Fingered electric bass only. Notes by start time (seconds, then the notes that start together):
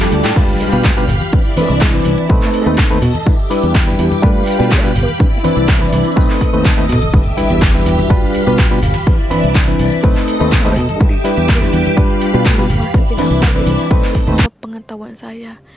0.11 D2
0.24 A2
0.36 G2
0.73 B2
0.97 B2
1.08 G1
1.69 C2
2.05 C2
2.30 B1
2.66 D#2
2.90 D#2
3.02 B2
3.63 E2
3.99 E2
4.23 G2
4.60 B2
4.84 B2
4.96 G1
5.56 C2
5.92 C2
6.17 B1
6.53 D#2
6.77 D#2
6.89 B2
7.50 E2
7.86 E2
8.10 G2
8.47 B2
8.71 B2
8.82 G1
9.43 C2
9.79 C2
10.04 B1
10.41 D#2
10.65 D#2
10.76 B2
11.37 E2
11.73 E2
11.97 G2
12.34 B2
12.58 B2
12.69 G1
13.30 C2
13.66 C2
13.91 B1
14.28 D#2